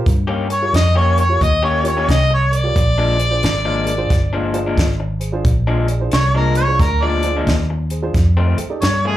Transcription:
0.06 G2, kick, closed hi-hat
0.27 D#3 A#3 C#4 G4
0.50 A#4 C#5, muted clean electric guitar stroke, closed hi-hat
0.62 F4 G4 A#4 C#5
0.73 F2 D#5, muted clean electric guitar stroke, snare, closed hi-hat
0.95 D#3 A#3 C#4 G4 C#5
1.17 A#4 C#5, closed hi-hat
1.29 F4 G4 A#4 C#5
1.41 D#2 D#5, muted clean electric guitar stroke, kick, closed hi-hat
1.62 D#3 A#3 C#4 G4 C#5
1.84 F4 G4 A#4 C#5, closed hi-hat
1.88 C#5
1.97 D#3 A#3 C#4 G4
2.08 C2 D#5, kick, snare, closed hi-hat
2.31 C#5, muted clean electric guitar stroke
2.51 A#4 C#5, closed hi-hat
2.57 D5
2.64 F4 G4 A#4 C#5
2.75 A#1, kick, closed hi-hat
2.98 A#2 F3 G#3 D4
3.18 G#4 C5, muted clean electric guitar stroke, closed hi-hat
3.30 D4 F4 G#4 C5
3.43 G#1, muted clean electric guitar stroke, snare, closed hi-hat
3.65 A#2 F3 G#3 D4
3.85 G#4 A#4, closed hi-hat
3.98 D4 F4 G#4 C5
4.10 G1, muted clean electric guitar stroke, kick, snare, closed hi-hat
4.33 A#2 F3 G#3 D4
4.54 D4 F4 G#4 C5, closed hi-hat
4.66 A#2 F3 G#3 D4
4.78 G#1, kick, snare, closed hi-hat
5.00 muted clean electric guitar stroke
5.20 G#4 C5, closed hi-hat
5.32 D4 F4 G#4 C5
5.45 A#1, kick, closed hi-hat
5.67 A#2 F3 G#3 D4
5.88 G#4 D5, muted clean electric guitar stroke, closed hi-hat
6.00 D4 F4 G#4 C5
6.12 C2 C#5, muted clean electric guitar stroke, snare, closed hi-hat
6.34 A#2 F3 G#3 D4 A#4
6.55 G#4 C#5 D5, closed hi-hat
6.68 D4 F4 G#4 C5
6.79 D2 A#4, muted clean electric guitar stroke, kick, snare, closed hi-hat
7.02 A#2 F3 G#3 D4 D5
7.23 D4 F4 G#4 C5, closed hi-hat
7.36 A#2 F3 G#3 D4
7.47 D#2, kick, snare, closed hi-hat
7.70 muted clean electric guitar stroke
7.90 G#4 C5, closed hi-hat
8.02 D4 F4 G#4 C5
8.14 F2, kick, snare, closed hi-hat
8.37 F2 D#3 A3 C4
8.58 A4 C5, muted fingered electric bass stroke, muted clean electric guitar stroke, closed hi-hat
8.70 D#4 G4 A4 D5
8.82 G2 C#5, muted clean electric guitar stroke, snare, closed hi-hat
9.05 F2 D#3 A3 C4 G#4

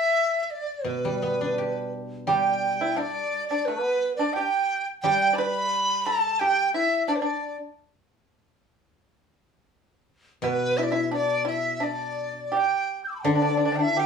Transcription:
Already playing: E5
0.43 E5
0.51 D5
0.84 B2 B4
1.05 G3
1.22 B3
1.41 D4
1.58 G4
2.27 G3 G4 G5
2.81 E4
2.96 D4 D5
3.48 D4 D5
3.65 B3 B4
4.16 D4 D5
4.33 G4 G5
5.02 G3 G4 G5
5.33 D5 B5
5.38 B4
6.06 A4 A5
6.39 G4 G5
6.74 E4 E5
7.07 D4 D5
7.16 B4
7.20 D4 D5
10.42 B2 B3 B4
10.77 E4 E5
10.83 D5
10.91 E4 E5
11.11 D4 D5
11.45 E4 E5
11.80 D4 D5
12.52 G4
12.57 G5
13.04 G6
13.08 D6 E6
13.15 A5 B5
13.21 D3 D4 E5 G5
13.28 D4 D5
13.35 D4
13.42 D4
13.50 D4
13.57 D4
13.65 D4
13.72 D4 G5
13.79 D4 E4 E5
13.97 G4 G5

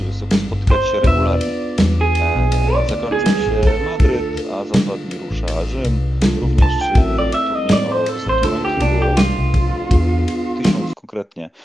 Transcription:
Already playing: G1 A3 C4 E4 A4 C5
0.31 snare, ride
0.51 G1
0.67 kick, ride
0.71 C5
1.02 E1 B3 D4 F4 B4, kick, ride
1.07 E5
1.27 D5
1.41 ride
1.78 E2, snare, ride
2.01 G#4
2.15 ride
2.35 B1
2.52 ride
2.75 D5
2.89 D2, ride
3.12 G#4
3.26 snare, ride
3.46 A1
3.63 kick, ride
3.67 A4
3.98 D2 A3 D4 F4 A4, kick, ride
4.37 ride
4.74 D3, snare, ride
5.11 ride
5.31 A1
5.48 ride
5.84 C2, ride
6.21 A3 D4 F4 A4, snare, ride
6.42 C2
6.58 kick, ride
6.62 A5
6.81 G5
6.93 A1 A3 C4 E4 A4, kick, ride
6.98 E5
7.18 D5
7.32 E5, ride
7.55 D#5
7.69 A2 D5, snare, ride
7.92 C5
8.06 A4, ride
8.26 A1 C5
8.41 D2 A3 D4 F4 A4, ride
8.65 G4
8.80 C2 D4, ride
9.02 G4
9.17 F4, snare, ride
9.38 C2
9.54 kick, ride
9.89 E2 B3 D4 F4 G#4, kick, ride
10.28 ride
10.64 E3, snare, ride

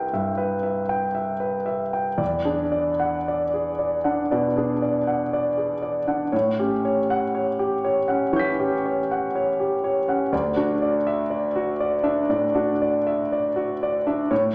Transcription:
Already playing: C2 B4 E5 G5
0.13 G2 E5
0.38 B4
0.63 E5
0.89 G5
1.15 E5
1.40 B4
1.66 E5
1.93 G5
2.18 E2 D5
2.45 D4 G#4
2.72 D5
2.99 F#5
3.28 D5
3.54 G#4
3.79 D5
4.04 D4 F#5
4.31 B2 D5
4.57 D4 G#4
4.82 D5
5.07 F#5
5.33 D5
5.58 G#4
5.82 D5
6.07 D4 F#5
6.32 A2 C#5
6.59 C#4 G4
6.85 C#5
7.10 F#5
7.35 C#5
7.59 G4
7.84 C#5
8.08 C#4 F#5
8.33 E3 C#5 C#6 G6
8.39 B6
8.60 C#4 G4
8.86 C#5
9.11 F#5
9.36 C#5
9.60 G4
9.84 C#5
10.08 C#4 F#5
10.32 D2 D5
10.56 D4 F#4
10.82 D5
11.07 E5
11.30 D5
11.56 F#4
11.80 D5
12.04 D4 E5
12.29 A2 D5
12.55 D4 F#4
12.82 D5
13.07 E5
13.32 D5
13.56 F#4
13.83 D5
14.07 D4 E5
14.31 A2 C#5

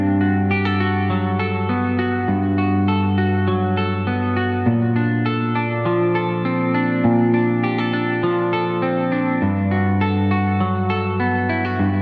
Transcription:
Already playing: G2 D4 A4
0.21 F#4
0.51 G4
0.65 A4
0.80 F#4
1.10 F#3
1.39 A4
1.69 B3
1.99 F#4
2.28 G2
2.58 F#4
2.88 A4
3.18 F#4
3.48 F#3
3.77 A4
4.07 B3
4.37 F#4
4.66 A#2
4.96 D4
5.26 A4
5.55 D4
5.85 F3
6.15 A4
6.45 C4
6.74 D4
7.04 A#2
7.34 D4
7.64 G4
7.78 A4
7.93 D4
8.23 F3
8.53 A4
8.82 C4
9.12 D4
9.42 G2
9.71 F#4
10.01 A4
10.31 F#4
10.60 F#3
10.90 A4
11.20 B3
11.49 E4
11.65 F#4
11.79 G2

